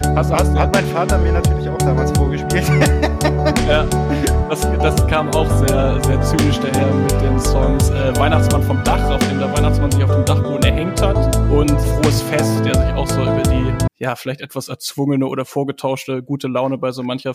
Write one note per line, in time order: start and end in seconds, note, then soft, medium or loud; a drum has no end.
0.00 0.34 D2 loud
0.00 10.58 D3 medium
0.00 0.13 D3 medium
0.00 4.94 F#3 medium
0.00 13.41 A3 medium
0.00 0.13 D4 medium
0.00 4.94 F#4 medium
0.00 0.13 F#4 medium
0.00 0.13 A4 medium
0.00 0.13 F#5 medium
0.00 closed hi-hat medium
0.39 0.69 D2 medium
0.39 0.52 D3 medium
0.39 0.52 D4 medium
0.39 0.52 F#4 medium
0.39 0.52 A4 medium
0.39 0.52 F#5 medium
0.39 closed hi-hat medium
0.56 0.70 D3 medium
0.56 0.70 D4 medium
0.56 0.70 F#4 medium
0.56 0.70 A4 medium
0.56 0.70 F#5 medium
0.74 0.89 D2 loud
0.74 1.05 D3 medium
0.74 1.05 D4 medium
0.74 1.05 F#4 medium
0.74 1.05 A4 medium
0.74 1.05 F#5 medium
0.74 snare loud
0.74 closed hi-hat medium
1.09 1.39 D1 loud
1.09 1.23 D3 medium
1.09 1.23 D4 medium
1.09 1.23 F#4 medium
1.09 1.23 A4 medium
1.09 1.23 F#5 loud
1.09 closed hi-hat medium
1.27 1.42 D3 medium
1.27 1.42 D4 medium
1.27 1.42 F#4 medium
1.27 1.42 A4 medium
1.27 1.42 F#5 medium
1.45 1.75 D2 medium
1.45 1.76 D3 medium
1.45 1.76 D4 medium
1.45 1.76 F#4 medium
1.45 1.76 A4 medium
1.45 1.76 F#5 medium
1.45 kick loud
1.45 closed hi-hat loud
1.80 2.10 D2 medium
1.80 1.93 D3 medium
1.80 1.93 D4 medium
1.80 1.93 F#4 medium
1.80 1.93 A4 medium
1.80 1.93 F#5 medium
1.80 closed hi-hat medium
1.97 2.11 D3 medium
1.97 2.11 D4 medium
1.97 2.11 F#4 medium
1.97 2.11 A4 medium
1.97 2.11 F#5 loud
2.15 2.45 D2 medium
2.15 2.46 D3 medium
2.15 2.46 D4 medium
2.15 2.46 F#4 medium
2.15 2.46 A4 medium
2.15 2.46 F#5 medium
2.15 kick loud
2.15 closed hi-hat medium
2.50 2.66 D2 medium
2.50 2.60 D3 medium
2.50 2.60 D4 medium
2.50 2.60 F#4 medium
2.50 2.60 A4 medium
2.50 2.60 F#5 medium
2.50 closed hi-hat medium
2.68 2.83 D2 loud
2.68 2.81 D3 medium
2.68 2.81 D4 medium
2.68 2.81 F#4 medium
2.68 2.81 A4 medium
2.68 2.81 F#5 loud
2.86 3.16 D2 medium
2.86 2.95 D3 medium
2.86 2.95 D4 medium
2.86 2.95 F#4 medium
2.86 2.95 A4 medium
2.86 2.95 F#5 medium
2.86 kick medium
2.86 closed hi-hat medium
3.21 3.51 D2 medium
3.21 3.34 D3 medium
3.21 3.34 D4 medium
3.21 3.34 F#4 medium
3.21 3.34 A4 medium
3.21 3.34 F#5 medium
3.21 closed hi-hat medium
3.39 3.52 D3 medium
3.39 3.52 D4 medium
3.39 3.52 F#4 medium
3.39 3.52 A4 medium
3.39 3.52 F#5 medium
3.56 3.87 D1 medium
3.56 3.87 D3 medium
3.56 3.87 D4 medium
3.56 3.87 F#4 medium
3.56 3.87 A4 medium
3.56 3.87 F#5 medium
3.56 snare loud
3.56 closed hi-hat medium
3.92 4.22 D2 loud
3.92 4.05 D3 medium
3.92 4.05 D4 medium
3.92 4.05 F#4 medium
3.92 4.05 A4 medium
3.92 4.05 F#5 loud
3.92 closed hi-hat medium
4.09 4.24 D3 medium
4.09 4.24 D4 medium
4.09 4.24 F#4 medium
4.09 4.24 A4 medium
4.09 4.24 F#5 medium
4.27 4.42 D1 medium
4.27 4.58 D3 medium
4.27 4.58 D4 medium
4.27 4.58 F#4 medium
4.27 4.58 A4 medium
4.27 4.58 F#5 medium
4.27 closed hi-hat loud
4.62 4.92 D2 medium
4.62 4.76 G3 medium
4.62 4.76 D4 medium
4.62 4.76 F#4 medium
4.62 4.76 A4 medium
4.62 4.76 F#5 medium
4.62 closed hi-hat medium
4.80 4.93 G3 loud
4.80 4.93 D4 medium
4.80 4.93 F#4 medium
4.80 4.93 A4 medium
4.80 4.93 F#5 loud
4.97 5.13 G1 loud
4.97 5.29 G2 medium
4.97 5.29 B3 medium
4.97 10.58 B3 medium
4.97 5.29 G4 medium
4.97 7.77 G4 medium
4.97 5.29 A4 medium
4.97 5.29 D5 medium
4.97 kick loud
4.97 closed hi-hat medium
5.33 5.48 G1 medium
5.33 5.42 G2 medium
5.33 5.42 B3 medium
5.33 5.42 G4 medium
5.33 5.42 A4 medium
5.33 5.42 D5 medium
5.33 closed hi-hat medium
5.51 5.66 G1 loud
5.51 5.64 G2 medium
5.51 5.64 B3 medium
5.51 5.64 G4 medium
5.51 5.64 A4 medium
5.51 5.64 D5 loud
5.68 5.98 G1 loud
5.68 5.78 G2 medium
5.68 5.78 B3 medium
5.68 5.78 G4 medium
5.68 5.78 A4 medium
5.68 5.78 D5 loud
5.68 closed hi-hat medium
6.04 6.34 G1 medium
6.04 6.17 G2 medium
6.04 6.17 B3 medium
6.04 6.17 G4 medium
6.04 6.17 A4 medium
6.04 6.17 D5 medium
6.04 closed hi-hat medium
6.21 6.35 G2 medium
6.21 6.35 B3 medium
6.21 6.35 G4 medium
6.21 6.35 A4 medium
6.21 6.35 D5 medium
6.39 6.54 G1 loud
6.39 6.70 G2 medium
6.39 6.70 B3 medium
6.39 6.70 G4 medium
6.39 6.70 A4 medium
6.39 6.70 D5 medium
6.39 snare loud
6.39 closed hi-hat medium
6.74 6.87 G2 medium
6.74 7.04 G2 loud
6.74 6.87 B3 medium
6.74 6.87 G4 medium
6.74 6.87 A4 medium
6.74 6.87 G5 loud
6.74 closed hi-hat medium
6.92 7.07 G2 medium
6.92 7.07 B3 medium
6.92 7.07 G4 medium
6.92 7.07 A4 medium
6.92 7.07 D5 medium
7.09 7.40 G1 medium
7.09 7.40 G2 medium
7.09 7.40 B3 medium
7.09 7.40 G4 medium
7.09 7.40 A4 medium
7.09 7.40 D5 medium
7.09 closed hi-hat medium
7.45 7.75 G1 medium
7.45 7.58 G2 medium
7.45 7.58 B3 medium
7.45 7.58 G4 medium
7.45 7.58 A4 medium
7.45 7.58 D5 medium
7.45 closed hi-hat medium
7.62 7.76 G2 loud
7.62 7.76 B3 medium
7.62 7.76 G4 medium
7.62 7.76 A4 medium
7.62 7.76 D5 loud
7.80 8.10 G1 loud
7.80 8.11 G2 medium
7.80 8.11 B3 medium
7.80 8.11 G4 medium
7.80 8.11 A4 medium
7.80 8.11 D5 medium
7.80 10.59 F#5 medium
7.80 kick loud
7.80 closed hi-hat medium
8.15 8.30 G1 medium
8.15 8.25 G2 medium
8.15 8.25 B3 medium
8.15 8.25 G4 medium
8.15 8.25 A4 medium
8.15 8.25 D5 medium
8.15 closed hi-hat medium
8.33 8.48 G1 loud
8.33 8.46 G2 medium
8.33 8.46 B3 medium
8.33 8.46 G4 medium
8.33 8.46 A4 medium
8.33 8.46 D5 loud
8.51 8.81 G1 medium
8.51 8.60 G2 medium
8.51 8.60 B3 medium
8.51 8.60 G4 medium
8.51 8.60 A4 medium
8.51 8.60 D5 medium
8.51 kick medium
8.51 closed hi-hat medium
8.86 9.16 G1 medium
8.86 8.99 G2 medium
8.86 8.99 B3 medium
8.86 8.99 G4 medium
8.86 8.99 A4 medium
8.86 8.99 D5 medium
8.86 snare soft
8.86 closed hi-hat medium
9.04 9.17 G2 medium
9.04 9.17 B3 medium
9.04 9.17 G4 medium
9.04 9.17 A4 medium
9.04 9.17 D5 medium
9.21 9.51 G2 medium
9.21 9.52 G2 medium
9.21 9.52 B3 medium
9.21 9.52 G4 medium
9.21 9.52 A4 medium
9.21 9.52 D5 medium
9.21 snare loud
9.21 closed hi-hat medium
9.56 9.87 G1 loud
9.56 9.71 G2 medium
9.56 9.71 B3 medium
9.56 9.71 G4 medium
9.56 9.71 A4 medium
9.56 9.71 D5 medium
9.56 closed hi-hat medium
9.92 10.22 G1 medium
9.92 closed hi-hat medium
10.09 10.24 G2 medium
10.09 10.24 B3 medium
10.09 10.24 G4 medium
10.09 10.24 A4 medium
10.09 10.24 D5 loud
10.27 10.42 G1 medium
10.27 10.36 B3 medium
10.27 10.36 G4 medium
10.27 10.36 A4 medium
10.27 10.36 B4 medium
10.27 closed hi-hat medium
10.45 10.54 B3 medium
10.45 10.54 G4 medium
10.45 10.54 A4 medium
10.45 10.54 D5 medium
10.62 10.77 A1 loud
10.62 10.93 A2 medium
10.62 13.88 C3 medium
10.62 13.88 E3 medium
10.62 10.93 C4 medium
10.62 13.88 E4 medium
10.62 10.93 E4 medium
10.62 10.93 A4 medium
10.62 10.93 E5 medium
10.62 kick loud
10.62 closed hi-hat medium
10.98 11.13 A1 medium
10.98 11.07 A2 medium
10.98 11.07 C4 medium
10.98 11.07 E4 medium
10.98 11.07 A4 medium
10.98 11.07 E5 medium
10.98 closed hi-hat medium
11.15 11.30 A1 loud
11.15 11.29 A2 medium
11.15 11.29 C4 medium
11.15 11.29 E4 medium
11.15 11.29 A4 medium
11.15 11.29 E5 loud
11.33 11.63 A1 loud
11.33 11.42 A2 medium
11.33 11.42 C4 medium
11.33 11.42 E4 medium
11.33 11.42 A4 medium
11.33 11.42 E5 loud
11.33 closed hi-hat medium
11.68 11.98 A1 medium
11.68 11.82 A2 medium
11.68 11.82 C4 medium
11.68 11.82 E4 medium
11.68 11.82 A4 medium
11.68 11.82 E5 medium
11.68 closed hi-hat medium
11.86 11.99 A2 medium
11.86 11.99 C4 medium
11.86 11.99 E4 medium
11.86 11.99 A4 medium
11.86 11.99 E5 medium
12.03 12.18 A1 loud
12.03 12.34 A2 medium
12.03 12.34 C4 medium
12.03 12.34 E4 medium
12.03 12.34 A4 medium
12.03 12.34 E5 medium
12.03 snare loud
12.03 closed hi-hat medium
12.39 12.52 A2 medium
12.39 12.69 A2 loud
12.39 12.52 C4 medium
12.39 12.52 E4 medium
12.39 12.52 A4 medium
12.39 12.52 G5 loud
12.39 closed hi-hat medium
12.56 12.71 A2 medium
12.56 12.71 C4 medium
12.56 12.71 E4 medium
12.56 12.71 A4 medium
12.56 12.71 E5 medium
12.74 13.04 A1 medium
12.74 13.05 A2 medium
12.74 13.05 C4 medium
12.74 13.05 E4 medium
12.74 13.05 A4 medium
12.74 13.05 E5 medium
12.74 kick loud
12.74 closed hi-hat medium
13.09 13.39 A1 loud
13.09 13.23 A2 medium
13.09 13.23 C4 medium
13.09 13.23 E4 medium
13.09 13.23 A4 medium
13.09 13.23 E5 medium
13.09 closed hi-hat medium
13.27 13.40 A2 medium
13.27 13.40 C4 medium
13.27 13.40 E4 medium
13.27 13.40 A4 medium
13.27 13.40 E5 loud
13.44 13.75 A1 loud
13.44 13.76 A2 medium
13.44 13.76 C4 medium
13.44 13.76 E4 medium
13.44 13.76 A4 medium
13.44 13.88 B4 medium
13.44 13.76 E5 medium
13.44 kick loud
13.44 closed hi-hat medium
13.80 13.88 A1 medium
13.80 13.88 A2 medium
13.80 13.88 C4 medium
13.80 13.88 E4 medium
13.80 13.88 A4 medium
13.80 13.88 E5 medium
13.80 closed hi-hat medium